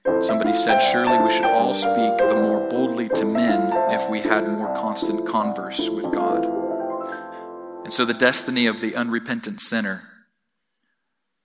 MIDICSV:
0, 0, Header, 1, 2, 480
1, 0, Start_track
1, 0, Key_signature, -1, "major"
1, 0, Tempo, 381437
1, 72, Time_signature, 4, 2, 24, 8
1, 11521, End_track
2, 0, Start_track
2, 0, Title_t, "Upright piano"
2, 0, Program_c, 0, 0
2, 64, Note_on_c, 0, 72, 77
2, 92, Note_on_c, 0, 41, 66
2, 96, Note_on_c, 0, 64, 54
2, 99, Note_on_c, 0, 69, 54
2, 352, Note_off_c, 0, 72, 0
2, 359, Note_on_c, 0, 76, 74
2, 496, Note_off_c, 0, 41, 0
2, 528, Note_off_c, 0, 76, 0
2, 542, Note_off_c, 0, 64, 0
2, 555, Note_on_c, 0, 53, 47
2, 558, Note_on_c, 0, 77, 80
2, 561, Note_on_c, 0, 64, 51
2, 562, Note_on_c, 0, 57, 48
2, 839, Note_off_c, 0, 77, 0
2, 865, Note_on_c, 0, 79, 102
2, 876, Note_off_c, 0, 53, 0
2, 876, Note_on_c, 0, 76, 61
2, 879, Note_off_c, 0, 64, 0
2, 880, Note_off_c, 0, 57, 0
2, 885, Note_on_c, 0, 72, 71
2, 993, Note_off_c, 0, 69, 0
2, 1036, Note_on_c, 0, 36, 61
2, 1306, Note_off_c, 0, 79, 0
2, 1345, Note_on_c, 0, 81, 107
2, 1351, Note_off_c, 0, 72, 0
2, 1360, Note_off_c, 0, 76, 0
2, 1369, Note_on_c, 0, 72, 65
2, 1379, Note_on_c, 0, 76, 63
2, 1446, Note_off_c, 0, 36, 0
2, 1506, Note_on_c, 0, 53, 52
2, 1515, Note_on_c, 0, 57, 44
2, 1523, Note_on_c, 0, 64, 49
2, 1798, Note_on_c, 0, 79, 102
2, 1831, Note_off_c, 0, 53, 0
2, 1834, Note_off_c, 0, 81, 0
2, 1835, Note_off_c, 0, 57, 0
2, 1835, Note_on_c, 0, 70, 61
2, 1836, Note_on_c, 0, 74, 59
2, 1839, Note_off_c, 0, 64, 0
2, 1960, Note_off_c, 0, 72, 0
2, 1965, Note_off_c, 0, 76, 0
2, 1989, Note_on_c, 0, 55, 61
2, 1993, Note_on_c, 0, 43, 65
2, 2293, Note_on_c, 0, 77, 88
2, 2297, Note_off_c, 0, 74, 0
2, 2300, Note_off_c, 0, 79, 0
2, 2304, Note_off_c, 0, 70, 0
2, 2316, Note_on_c, 0, 74, 56
2, 2323, Note_on_c, 0, 70, 55
2, 2402, Note_off_c, 0, 55, 0
2, 2404, Note_off_c, 0, 43, 0
2, 2477, Note_on_c, 0, 58, 42
2, 2481, Note_on_c, 0, 55, 50
2, 2486, Note_on_c, 0, 65, 58
2, 2739, Note_off_c, 0, 77, 0
2, 2756, Note_on_c, 0, 72, 96
2, 2796, Note_off_c, 0, 58, 0
2, 2798, Note_off_c, 0, 55, 0
2, 2800, Note_off_c, 0, 65, 0
2, 2801, Note_on_c, 0, 64, 58
2, 2804, Note_on_c, 0, 67, 64
2, 2912, Note_off_c, 0, 74, 0
2, 2916, Note_off_c, 0, 70, 0
2, 2970, Note_on_c, 0, 36, 63
2, 2970, Note_on_c, 0, 52, 59
2, 3373, Note_off_c, 0, 36, 0
2, 3373, Note_off_c, 0, 52, 0
2, 3446, Note_off_c, 0, 64, 0
2, 3454, Note_on_c, 0, 58, 45
2, 3456, Note_on_c, 0, 60, 46
2, 3465, Note_on_c, 0, 64, 55
2, 3673, Note_off_c, 0, 72, 0
2, 3697, Note_off_c, 0, 67, 0
2, 3764, Note_off_c, 0, 58, 0
2, 3765, Note_off_c, 0, 60, 0
2, 3769, Note_off_c, 0, 64, 0
2, 3897, Note_on_c, 0, 72, 71
2, 3931, Note_on_c, 0, 41, 60
2, 3936, Note_on_c, 0, 69, 55
2, 3941, Note_on_c, 0, 64, 52
2, 3966, Note_off_c, 0, 72, 0
2, 4212, Note_on_c, 0, 76, 75
2, 4334, Note_off_c, 0, 41, 0
2, 4368, Note_on_c, 0, 77, 79
2, 4378, Note_off_c, 0, 64, 0
2, 4388, Note_on_c, 0, 57, 46
2, 4390, Note_on_c, 0, 53, 49
2, 4391, Note_off_c, 0, 76, 0
2, 4397, Note_on_c, 0, 64, 56
2, 4662, Note_off_c, 0, 77, 0
2, 4674, Note_on_c, 0, 81, 82
2, 4711, Note_off_c, 0, 57, 0
2, 4712, Note_off_c, 0, 53, 0
2, 4712, Note_on_c, 0, 72, 60
2, 4715, Note_off_c, 0, 64, 0
2, 4725, Note_on_c, 0, 76, 61
2, 4830, Note_off_c, 0, 69, 0
2, 4866, Note_on_c, 0, 36, 64
2, 5280, Note_off_c, 0, 36, 0
2, 5343, Note_on_c, 0, 53, 49
2, 5347, Note_on_c, 0, 57, 43
2, 5355, Note_on_c, 0, 64, 51
2, 5669, Note_off_c, 0, 53, 0
2, 5671, Note_off_c, 0, 57, 0
2, 5675, Note_off_c, 0, 64, 0
2, 5846, Note_on_c, 0, 36, 68
2, 6251, Note_off_c, 0, 36, 0
2, 6318, Note_on_c, 0, 53, 49
2, 6328, Note_on_c, 0, 64, 54
2, 6330, Note_on_c, 0, 57, 46
2, 6637, Note_off_c, 0, 53, 0
2, 6642, Note_off_c, 0, 64, 0
2, 6643, Note_off_c, 0, 57, 0
2, 6794, Note_on_c, 0, 36, 64
2, 7205, Note_off_c, 0, 36, 0
2, 7208, Note_off_c, 0, 81, 0
2, 7227, Note_off_c, 0, 72, 0
2, 7234, Note_off_c, 0, 76, 0
2, 7280, Note_on_c, 0, 53, 46
2, 7280, Note_on_c, 0, 57, 39
2, 7283, Note_on_c, 0, 64, 55
2, 7598, Note_off_c, 0, 53, 0
2, 7598, Note_off_c, 0, 57, 0
2, 7600, Note_off_c, 0, 64, 0
2, 7601, Note_on_c, 0, 41, 57
2, 7710, Note_on_c, 0, 53, 57
2, 7766, Note_on_c, 0, 77, 70
2, 7812, Note_on_c, 0, 57, 55
2, 7919, Note_on_c, 0, 52, 63
2, 8245, Note_on_c, 0, 67, 40
2, 8340, Note_on_c, 0, 72, 36
2, 8444, Note_on_c, 0, 76, 40
2, 8555, Note_on_c, 0, 79, 36
2, 8683, Note_on_c, 0, 84, 36
2, 8816, Note_on_c, 0, 88, 32
2, 8961, Note_on_c, 0, 91, 32
2, 11513, Note_off_c, 0, 41, 0
2, 11521, Note_off_c, 0, 52, 0
2, 11521, Note_off_c, 0, 53, 0
2, 11521, Note_off_c, 0, 57, 0
2, 11521, Note_off_c, 0, 67, 0
2, 11521, Note_off_c, 0, 72, 0
2, 11521, Note_off_c, 0, 76, 0
2, 11521, Note_off_c, 0, 77, 0
2, 11521, Note_off_c, 0, 79, 0
2, 11521, Note_off_c, 0, 84, 0
2, 11521, Note_off_c, 0, 88, 0
2, 11521, Note_off_c, 0, 91, 0
2, 11521, End_track
0, 0, End_of_file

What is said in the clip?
Somebody said, Surely we should all speak the more boldly to men if we had more constant converse with God. And so the destiny of the unrepentant sinner